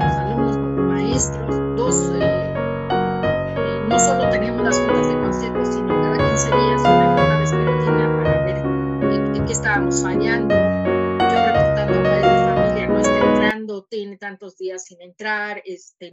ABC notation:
X:1
M:3/4
L:1/8
Q:1/4=175
K:F#
V:1 name="Grand piano"
g6- | g4 z2 | d2 c2 f2 | d2 c2 e2 |
d3 c B2- | B4- B z | c2 B2 e2 | c3 B A2 |
d4 c2- | c4 z2 | d2 c2 f e | d2 c d e2 |
d3 c B2 |]
V:2 name="Grand piano"
C,,2 [CG]2 [F,CG]2 | C,,2 [CG]2 [E,CG]2 | F,,,2 [A,A]2 [F,A,A]2 | F,,,2 [A,A]2 [F,A,A]2 |
B,,,2 [B,G]2 [D,B,G]2 | B,,,2 [B,G]2 [D,B,G]2 | C,,2 [B,G]2 [E,B,G]2 | D,,2 [A,F]2 [D,A,F]2 |
C,,2 [CF]2 [G,CF]2 | C,,2 [CE]2 [G,CE]2 | F,,2 [F,A,F]2 [F,A,F]2 | C,,2 [F,A,F]2 [F,A,F]2 |
B,,,2 [G,B,D]2 [G,B,D]2 |]